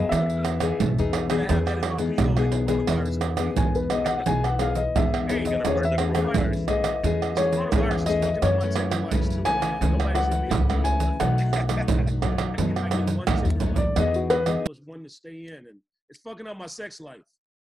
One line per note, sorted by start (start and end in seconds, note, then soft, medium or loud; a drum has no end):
0.00 0.57 B3 medium
0.00 0.57 G#4 medium
0.09 0.70 E2 loud
0.09 0.77 E3 medium
0.09 2.14 E5 medium
0.09 pandeiro medium
0.09 tamborim medium
0.09 shaker medium
0.09 surdo medium
0.30 pandeiro soft
0.30 shaker soft
0.45 pandeiro medium
0.45 tamborim medium
0.45 shaker medium
0.60 0.91 B3 medium
0.60 0.91 D#4 medium
0.60 0.92 G#4 medium
0.60 pandeiro medium
0.60 tamborim medium
0.60 shaker medium
0.80 0.95 B1 loud
0.80 1.47 B2 medium
0.80 pandeiro medium
0.80 shaker medium
0.80 surdo loud
0.98 1.43 E2 medium
0.98 1.27 B3 medium
0.98 1.27 D#4 medium
0.98 1.28 G#4 medium
0.98 pandeiro soft
0.98 shaker soft
1.13 pandeiro medium
1.13 tamborim medium
1.30 1.43 B3 medium
1.30 1.43 D#4 medium
1.30 1.43 G#4 medium
1.30 pandeiro medium
1.30 tamborim medium
1.30 shaker medium
1.49 2.08 E2 loud
1.49 2.15 E3 medium
1.49 1.96 B3 medium
1.49 1.96 G#4 medium
1.49 pandeiro medium
1.49 shaker medium
1.49 surdo medium
1.67 pandeiro soft
1.67 tamborim medium
1.67 shaker soft
1.83 pandeiro medium
1.83 tamborim medium
1.98 2.29 B3 medium
1.98 2.30 D#4 medium
1.98 2.30 G#4 medium
1.98 pandeiro medium
1.98 shaker medium
2.18 2.78 B1 medium
2.18 2.85 B2 medium
2.18 pandeiro medium
2.18 tamborim medium
2.18 shaker medium
2.18 surdo loud
2.37 2.66 B3 medium
2.37 2.66 D#4 medium
2.37 2.66 G#4 medium
2.37 pandeiro soft
2.37 tamborim medium
2.37 shaker soft
2.52 pandeiro medium
2.68 3.33 B3 medium
2.68 3.34 D#4 medium
2.68 3.34 G#4 medium
2.68 pandeiro medium
2.68 shaker medium
2.87 3.47 E2 medium
2.87 3.54 E3 medium
2.87 pandeiro medium
2.87 tamborim medium
2.87 shaker medium
2.87 surdo medium
3.05 pandeiro soft
3.05 shaker soft
3.21 pandeiro medium
3.21 tamborim medium
3.21 shaker medium
3.37 3.85 B3 medium
3.37 3.86 D#4 medium
3.37 3.86 G#4 medium
3.37 pandeiro medium
3.37 tamborim medium
3.37 shaker medium
3.57 3.87 E2 medium
3.57 4.24 B2 medium
3.57 3.74 G#5 medium
3.57 pandeiro medium
3.57 shaker medium
3.57 surdo loud
3.75 3.92 B4 medium
3.75 pandeiro soft
3.75 shaker soft
3.90 4.21 B3 medium
3.90 4.21 D#4 medium
3.90 4.21 G#4 medium
3.90 4.08 D#5 medium
3.90 pandeiro medium
3.90 tamborim medium
4.06 4.25 F#5 medium
4.06 pandeiro medium
4.06 tamborim medium
4.06 shaker medium
4.26 4.86 B1 medium
4.26 4.93 E3 medium
4.26 4.47 B3 medium
4.26 4.47 D#4 medium
4.26 4.48 G#4 medium
4.26 4.44 G#5 medium
4.26 pandeiro medium
4.26 shaker medium
4.26 surdo medium
4.44 4.62 F#5 medium
4.44 pandeiro soft
4.44 tamborim medium
4.44 shaker soft
4.59 4.81 B3 medium
4.59 4.81 D#4 soft
4.59 4.81 G#4 medium
4.59 4.78 F5 medium
4.59 pandeiro medium
4.59 tamborim medium
4.59 shaker medium
4.75 4.95 D#5 medium
4.75 pandeiro medium
4.75 shaker medium
4.96 5.55 E2 medium
4.96 5.62 B2 medium
4.96 5.25 B3 medium
4.96 5.25 D#4 medium
4.96 5.26 G#4 medium
4.96 5.45 E5 medium
4.96 pandeiro medium
4.96 tamborim medium
4.96 shaker medium
4.96 surdo loud
5.14 pandeiro soft
5.14 tamborim medium
5.14 shaker soft
5.29 5.59 B3 medium
5.29 5.59 D#4 medium
5.29 5.59 G#4 medium
5.29 pandeiro medium
5.29 shaker medium
5.45 5.64 D#5 medium
5.45 pandeiro medium
5.45 shaker medium
5.65 6.24 E2 medium
5.65 6.31 E3 medium
5.65 5.86 A3 medium
5.65 5.86 C#4 medium
5.65 5.86 G#4 medium
5.65 5.83 C#5 medium
5.65 pandeiro medium
5.65 tamborim medium
5.65 shaker medium
5.65 surdo medium
5.83 5.95 E5 medium
5.83 pandeiro soft
5.83 shaker soft
5.98 6.11 A3 medium
5.98 6.11 C#4 medium
5.98 6.12 G#4 medium
5.98 pandeiro medium
5.98 tamborim medium
6.15 6.63 A3 medium
6.15 6.63 C#4 medium
6.15 6.63 G#4 medium
6.15 pandeiro medium
6.15 tamborim medium
6.15 shaker medium
6.34 6.64 E2 medium
6.34 7.01 E3 medium
6.34 pandeiro medium
6.34 shaker medium
6.34 surdo loud
6.53 pandeiro soft
6.53 shaker soft
6.68 6.89 A3 medium
6.68 6.90 C#4 medium
6.68 6.90 G#4 medium
6.68 7.34 D#5 medium
6.68 pandeiro medium
6.68 tamborim medium
6.68 surdo medium
6.84 pandeiro medium
6.84 tamborim medium
6.84 shaker medium
7.03 7.63 E2 medium
7.03 7.70 E3 medium
7.03 7.34 A3 medium
7.03 7.34 C#4 medium
7.03 7.34 G#4 medium
7.03 pandeiro medium
7.03 shaker medium
7.03 surdo medium
7.22 pandeiro soft
7.22 tamborim medium
7.22 shaker soft
7.37 7.68 A3 medium
7.37 7.68 C#4 medium
7.37 7.68 G#4 medium
7.37 8.03 C#5 medium
7.37 pandeiro medium
7.37 tamborim medium
7.52 pandeiro medium
7.52 shaker medium
7.72 8.32 E2 medium
7.72 8.40 E3 medium
7.72 8.03 A3 medium
7.72 8.03 C#4 medium
7.72 8.04 G#4 medium
7.72 pandeiro medium
7.72 tamborim medium
7.72 shaker medium
7.72 surdo loud
7.91 pandeiro soft
7.91 tamborim medium
7.91 shaker soft
8.06 8.28 A3 medium
8.06 8.29 C#4 medium
8.06 8.29 G#4 medium
8.06 8.41 D#5 medium
8.06 pandeiro medium
8.06 shaker medium
8.22 pandeiro medium
8.22 shaker medium
8.42 9.01 F#2 medium
8.42 9.09 F#2 medium
8.42 8.55 E3 medium
8.42 8.55 A3 medium
8.42 8.56 C#4 medium
8.42 9.43 C#5 medium
8.42 pandeiro medium
8.42 tamborim medium
8.42 shaker medium
8.42 surdo medium
8.61 9.08 E3 medium
8.61 9.08 A3 medium
8.61 9.08 C#4 medium
8.61 pandeiro soft
8.61 shaker soft
8.76 pandeiro medium
8.76 tamborim medium
8.91 pandeiro medium
8.91 tamborim medium
8.91 shaker medium
9.11 9.41 F#2 medium
9.11 9.79 C#3 medium
9.11 9.42 E3 medium
9.11 9.42 A3 medium
9.11 9.42 C#4 medium
9.11 pandeiro medium
9.11 shaker medium
9.11 surdo loud
9.30 pandeiro soft
9.30 shaker soft
9.45 9.76 E3 medium
9.45 9.76 A3 medium
9.45 9.76 C#4 medium
9.45 10.11 G#5 loud
9.45 pandeiro medium
9.45 tamborim medium
9.45 shaker medium
9.62 pandeiro medium
9.62 tamborim medium
9.62 shaker medium
9.81 10.40 C#2 medium
9.81 10.48 F#2 medium
9.81 10.11 E3 medium
9.81 10.11 A3 medium
9.81 10.11 C#4 medium
9.81 pandeiro medium
9.81 shaker medium
9.81 surdo medium
10.00 pandeiro soft
10.00 tamborim medium
10.00 shaker soft
10.15 10.62 E3 medium
10.15 10.62 A3 medium
10.15 10.62 C#4 medium
10.15 10.81 F#5 medium
10.15 pandeiro medium
10.15 tamborim medium
10.15 shaker medium
10.31 pandeiro medium
10.31 shaker medium
10.50 11.09 C#2 medium
10.50 11.17 C#3 medium
10.50 pandeiro medium
10.50 tamborim medium
10.50 shaker medium
10.50 surdo loud
10.69 11.18 E3 medium
10.69 11.18 A3 medium
10.69 11.18 C#4 medium
10.69 pandeiro soft
10.69 tamborim medium
10.69 shaker soft
10.84 11.18 G#5 medium
10.84 pandeiro medium
10.84 shaker medium
11.00 pandeiro medium
11.00 shaker medium
11.20 11.79 B1 loud
11.20 11.86 B2 medium
11.20 11.67 F#3 medium
11.20 11.67 A3 medium
11.20 11.67 D#4 medium
11.20 12.20 F#5 medium
11.20 pandeiro medium
11.20 tamborim medium
11.20 shaker medium
11.20 surdo medium
11.38 pandeiro soft
11.38 shaker soft
11.53 pandeiro medium
11.53 tamborim medium
11.53 shaker medium
11.69 12.17 F#3 medium
11.69 12.18 A3 medium
11.69 12.18 D#4 medium
11.69 pandeiro medium
11.69 tamborim medium
11.69 shaker medium
11.88 12.19 B1 medium
11.88 12.55 F#2 medium
11.88 pandeiro medium
11.88 shaker medium
11.88 surdo loud
12.07 pandeiro soft
12.07 shaker soft
12.22 12.53 F#3 medium
12.22 12.53 A3 medium
12.22 12.53 D#4 medium
12.22 pandeiro medium
12.22 tamborim medium
12.22 surdo medium
12.38 pandeiro medium
12.38 tamborim medium
12.38 shaker medium
12.58 13.17 F#2 medium
12.58 13.25 B2 medium
12.58 12.79 F#3 medium
12.58 12.80 A3 soft
12.58 12.80 D#4 medium
12.58 pandeiro medium
12.58 shaker medium
12.58 surdo medium
12.76 pandeiro soft
12.76 tamborim medium
12.76 shaker soft
12.91 13.13 F#3 medium
12.91 13.14 A3 medium
12.91 13.14 D#4 medium
12.91 pandeiro medium
12.91 tamborim medium
12.91 shaker medium
13.07 pandeiro medium
13.07 shaker medium
13.27 13.87 D#2 medium
13.27 13.94 F#2 medium
13.27 13.49 F#3 medium
13.27 13.49 A3 medium
13.27 13.49 D#4 medium
13.27 pandeiro medium
13.27 tamborim loud
13.27 shaker medium
13.27 surdo loud
13.45 surdo medium
13.45 pandeiro soft
13.45 shaker soft
13.60 13.82 F#3 medium
13.60 13.83 A3 medium
13.60 13.83 D#4 medium
13.60 pandeiro medium
13.60 shaker medium
13.60 surdo medium
13.76 13.96 D5 medium
13.76 pandeiro medium
13.76 shaker medium
13.76 surdo loud
13.96 14.56 E2 medium
13.96 14.63 E3 medium
13.96 14.27 B3 medium
13.96 14.27 D#4 medium
13.96 14.27 G#4 medium
13.96 14.14 D#5 medium
13.96 pandeiro medium
13.96 tamborim medium
13.96 shaker medium
13.96 surdo medium
14.14 14.32 F#4 medium
14.14 pandeiro soft
14.14 shaker soft
14.30 14.42 B3 medium
14.30 14.42 D#4 medium
14.30 14.42 G#4 medium
14.30 14.48 B4 medium
14.30 pandeiro medium
14.30 tamborim medium
14.46 14.67 B3 medium
14.46 14.67 D#4 medium
14.46 14.67 G#4 medium
14.46 14.65 D#5 medium
14.46 pandeiro medium
14.46 tamborim medium
14.46 shaker medium